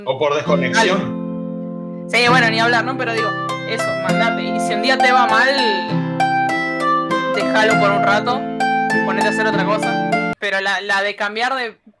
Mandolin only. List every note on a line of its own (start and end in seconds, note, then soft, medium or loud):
3.17 3.46 D5 medium
3.49 3.80 C5 medium
3.79 4.09 E5 medium
4.09 4.99 F5 medium
5.00 5.28 G5 medium
5.29 5.57 A5 medium
5.58 6.20 A5 medium
6.20 6.49 G5 medium
6.49 6.81 E5 medium
6.80 7.10 D5 medium
7.11 7.32 C5 medium
7.34 7.40 F5 medium
7.40 7.69 E5 medium
7.71 8.57 F5 medium
8.60 8.89 G5 medium
8.90 9.20 A5 medium
9.21 9.82 A5 medium
9.82 10.12 G5 medium
10.12 10.33 F5 medium